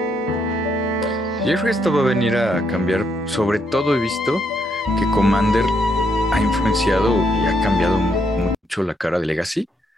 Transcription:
Already playing: felt piano D2 D4 E4 F4 A4, cello B3
0.27 felt piano E2, cello A3
0.64 felt piano D5
1.02 felt piano C5
1.38 cello G3, felt piano D5
1.77 felt piano B3
2.14 felt piano D5
2.52 felt piano E2, cello E3
2.92 felt piano E4
3.32 felt piano D4
3.71 felt piano D5, violin C6
4.10 felt piano B3
4.49 felt piano D5
4.84 sub bass A1, felt piano A2, string section C4 E4 A4, cello E4, violin B5
5.23 cello D4, felt piano A4
5.60 cello C4, felt piano G4
5.97 cello E4, felt piano A4
6.34 felt piano C4, cello D4
6.70 cello C4, felt piano A4
7.06 felt piano A2, cello E4, violin A5
7.42 cello D4, felt piano E4
7.78 felt piano D4, cello E4
8.12 cello C4, felt piano A4, violin E5
8.50 felt piano C4

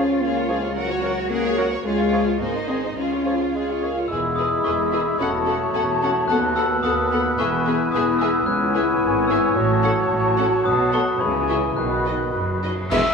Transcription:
Already playing: double bass section C#2, french horn section C#4, cello section F4
0.08 viola section F4, violin section F4 C#5
0.22 french horn section A#3, viola section C#4, violin section G#4 F5
0.35 viola section F4, violin section F4 C#5
0.48 bassoon F3, french horn section G#3, viola section C#4, violin section G#4 F5, clarinet G#4, oboe C#5
0.62 viola section F4, violin section F4 C#5
0.69 french horn section G#3
0.75 french horn section F#3, viola section C#4, cello section F#4, violin section A#4 F#5
0.89 viola section F#4, violin section C#5
1.02 bassoon F#3, viola section C#4, clarinet A#4, violin section A#4 F#5, oboe C#5
1.16 viola section F#4, violin section C#5
1.30 french horn section A#3, viola section C#4, cello section G#4, violin section A#4 F#5
1.44 viola section F#4, violin section C#5
1.57 bassoon F#3, viola section C#4, cello section F#4, clarinet A#4, violin section A#4 F#5, oboe C#5
1.72 viola section F#4, violin section C#5
1.84 double bass section C#2, french horn section G#3, viola section C#4, cello section F4, violin section G#4 F5
1.99 violin section F4 C#5, viola section F4
2.12 bassoon F3, viola section C#4, clarinet G#4, violin section G#4 F5, oboe C#5
2.25 violin section F4 C#5, viola section F4
2.40 double bass section G#1, french horn section A#3, viola section C4, cello section D#4, violin section G#4 C5
2.55 viola section D#4, violin section C5 D#5
2.67 bassoon D#3, french horn section C4, viola section C4, violin section G#4 C5, clarinet G#4, oboe D#5
2.83 viola section D#4, violin section C5 D#5
2.97 double bass section C#2, french horn section C#4, viola section C#4, cello section F4, violin section G#4 F5
3.10 viola section F4, violin section F4 C#5
3.25 bassoon F3, viola section C#4, clarinet G#4, violin section G#4 F5, oboe C#5
3.40 violin section F4 C#5, viola section F4
3.54 bassoon G#3, viola section C#4, violin section G#4 F5
3.69 viola section F4, violin section F4 C#5
3.81 bassoon A#3, viola section C#4, clarinet G#4, violin section G#4 F5, oboe C#5
3.96 viola section F4, violin section F4 C#5
4.08 double bass section E1, cello section E2, bassoon G#3, clarinet E4, viola section E4, violin section G#4 B4, oboe E5, flute section B5, glockenspiel E6
4.36 french horn section B3 G#4, viola section E4, violin section G#4 B4, glockenspiel D#6
4.64 double bass section E1, cello section E2, viola section E4, violin section G#4 B4, glockenspiel C#6
4.91 french horn section B3 G#4, viola section E4, violin section G#4 B4
5.19 double bass section E1, cello section E2, bassoon A3, viola section C#4, clarinet F#4, violin section A4 F#5, oboe C#5, flute section A5, glockenspiel B5
5.45 french horn section C#4 F#4, viola section C#4, violin section A4 F#5
5.74 double bass section E1, cello section E2, viola section C#4, violin section A4 F#5, glockenspiel A5
6.02 french horn section C#4 F#4, viola section C#4, violin section A4 F#5
6.28 double bass section D#2, cello section D#2, bassoon B3, viola section B3, violin section A4 F#5, oboe B4, glockenspiel F#6
6.56 viola section B3, french horn section B3 A4, violin section A4 F#5, glockenspiel E6
6.83 double bass section D#2, cello section D#2, viola section B3, violin section A4 F#5, glockenspiel D#6
7.11 viola section B3, french horn section B3 A4, violin section A4 F#5
7.38 double bass section E1, cello section E2, viola section B3, clarinet E4, violin section G#4 E5, flute section G#5, glockenspiel C#6
7.66 viola section B3, french horn section B3 G#4, violin section G#4 E5
7.92 double bass section E1, cello section E2, viola section B3, violin section G#4 E5, glockenspiel D#6
8.19 viola section B3, french horn section B3 G#4, violin section G#4 E5, glockenspiel E6
8.46 double bass section C#2, cello section C#2, bassoon B3, clarinet E4, oboe C#5, flute section G#5, glockenspiel F#6
8.74 french horn section B3 E4, viola section B3, violin section G#4 E5
9.01 double bass section G#1, cello section G#2
9.27 french horn section B3 E4, viola section B3, violin section G#4 E5, glockenspiel E6
9.56 double bass section A1, cello section A2, bassoon F#3, clarinet F#4, flute section A5
9.82 french horn section C#4 F#4, viola section C#4, violin section A4 F#5
10.10 double bass section A1, cello section A2
10.37 viola section C#4, french horn section C#4 F#4, violin section A4 F#5
10.65 double bass section B1, cello section B2, oboe B4, glockenspiel D#6
10.92 french horn section A3 F#4, viola section B3, violin section A4 F#5, glockenspiel C#6
11.20 double bass section C#2, cello section C#3, bassoon E3, clarinet G#4, oboe C#5, flute section G#5, glockenspiel B5
11.48 french horn section G#3 E4, viola section E4, violin section G#4 E5, glockenspiel C#6
11.76 double bass section B1, cello section B2, bassoon D#3, clarinet F#4, oboe B4, flute section B5, glockenspiel F#6
12.05 french horn section F#3 D#4, viola section F#4, violin section B4 D#5
12.33 double bass section F#1, cello section F#2
12.62 french horn section F#3 D#4, viola section F#4, violin section B4 D#5
12.90 tuba E1, double bass section E1, cello section E2, viola section B3 G#4, violin section B4 E5, clarinet E5, glockenspiel E6, concert bass drum, crash

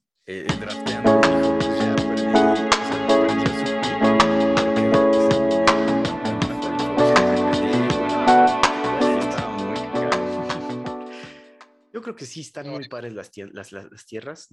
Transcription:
0.48 fm bass A1, string section A3 C#4 G#4, kick, closed hi-hat
0.70 closed hi-hat
0.86 fm bass A1, closed hi-hat
1.04 fm bass A2, tine electric piano A3 C#4 E4 G#4 C#5, closed hi-hat
1.23 fm bass E2, clap, closed hi-hat
1.43 closed hi-hat
1.60 kick, closed hi-hat
1.80 fm bass A2, closed hi-hat
1.98 fm bass E1, kick, closed hi-hat
2.17 closed hi-hat
2.34 tine electric piano A3 C#4 E4 G#4 F#5, closed hi-hat
2.55 closed hi-hat
2.72 clap, closed hi-hat
2.91 fm bass A1, closed hi-hat
3.08 tine electric piano A3 C#4 E4 G#4 C#5, closed hi-hat
3.28 fm bass A1, closed hi-hat
3.46 kick, closed hi-hat
3.66 closed hi-hat
3.82 fm bass A1, closed hi-hat
4.01 fm bass A2, tine electric piano A3 C#4 E4 G#4 C#5, closed hi-hat
4.20 fm bass E2, clap, closed hi-hat
4.40 closed hi-hat
4.57 kick, clap, closed hi-hat
4.76 fm bass A2, closed hi-hat
4.92 tine electric piano A3 C#4 E4 G#4 C#5, kick, closed hi-hat
5.13 closed hi-hat
5.31 fm bass C#2, kick, closed hi-hat
5.51 closed hi-hat
5.67 clap, closed hi-hat
5.88 fm bass B1, closed hi-hat
6.04 string section A3 B3 D4, kick, closed hi-hat
6.25 fm bass A2, closed hi-hat
6.42 fm bass B1, kick, closed hi-hat
6.62 closed hi-hat
6.79 fm bass B1, closed hi-hat
6.97 fm bass B2, tine electric piano B3 D4 F#4 A4 D5, closed hi-hat
7.16 fm bass F#2, clap, closed hi-hat
7.36 closed hi-hat
7.53 kick, closed hi-hat
7.73 fm bass B2, closed hi-hat
7.90 fm bass A1, kick, closed hi-hat
8.09 closed hi-hat
8.26 tine electric piano B3 D4 F#4 A4 F#5, closed hi-hat
8.47 closed hi-hat
8.64 clap, closed hi-hat
8.84 fm bass B1, closed hi-hat
9.00 tine electric piano B3 D4 F#4 A4 D5, closed hi-hat
9.21 fm bass B1, closed hi-hat
9.38 kick, closed hi-hat
9.58 closed hi-hat
9.75 fm bass B1, closed hi-hat
9.93 fm bass B2, tine electric piano B3 D4 F#4 A4 D5, closed hi-hat
10.12 fm bass F#2, clap, closed hi-hat
10.32 closed hi-hat
10.49 kick, clap, closed hi-hat
10.69 fm bass B2, closed hi-hat
10.84 tine electric piano B3 D4 F#4 A4 D5, kick, closed hi-hat
11.06 closed hi-hat
11.23 fm bass D2, kick, closed hi-hat
11.44 closed hi-hat
11.61 clap, closed hi-hat
11.81 closed hi-hat
11.97 fm bass B1, kick, closed hi-hat
12.17 fm bass B2, closed hi-hat

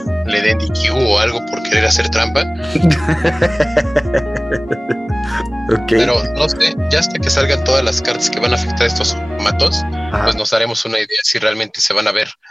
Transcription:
0.06 808-style bass D#2, synth keys F#3, flute D#5
0.27 synth keys A#3, flute F5
0.48 808-style bass D#2, synth keys D#4, flute C#5
0.69 808-style bass D#2, synth keys F4, flute D#5
0.90 synth keys F#4
1.11 synth keys F4
1.32 synth keys D#4, flute F5
1.53 synth keys A#3
1.74 808-style bass D#2, synth keys F#3, flute F#5
1.95 synth keys A#3, flute G#5
2.16 synth keys D#4, flute F#5
2.37 synth keys F4, flute F5
2.58 synth keys F#4, flute D#5
2.79 808-style bass D#2, synth keys F4, flute F5
3.00 synth keys D#4, flute G#5
3.21 synth keys A#3, flute F#5
3.42 808-style bass A#1, synth keys G#3, flute D#5
3.62 synth keys A#3, flute F5
3.84 808-style bass A#1, synth keys C#4, flute C#5
4.05 808-style bass A#1, synth keys F4, flute D#5
4.26 synth keys G#4
4.46 synth keys F4
4.67 synth keys C#4, flute F5
4.89 synth keys A#3
5.10 808-style bass A#1, synth keys G#3, flute G#5
5.30 synth keys A#3, flute A#5
5.52 synth keys C#4, flute G#5
5.73 synth keys F4, flute F#5
5.93 synth keys G#4, flute F5
6.14 808-style bass A#1, synth keys F4, flute D#5
6.36 synth keys C#4
6.56 synth keys A#3, flute C#5
6.77 808-style bass D#2, string section D#3 F#3 A#3 F5, synth keys F#3, flute D#5
6.98 synth keys A#3, flute F5
7.19 808-style bass D#2, synth keys D#4, flute C#5
7.40 808-style bass D#2, synth keys F4, flute D#5
7.62 synth keys F#4
7.83 synth keys F4
8.04 synth keys D#4, flute F5
8.24 synth keys A#3
8.45 808-style bass D#2, synth keys F#3, flute F#5
8.66 synth keys A#3, flute G#5
8.87 synth keys D#4, flute F#5
9.08 synth keys F4, flute F5
9.29 synth keys F#4, flute D#5
9.50 808-style bass D#2, synth keys F4, flute F5
9.71 synth keys D#4, flute G#5
9.92 synth keys A#3, flute F#5
10.13 808-style bass A#1, string section G#3 C#4, synth keys G#3, flute D#5
10.34 synth keys A#3, flute F5

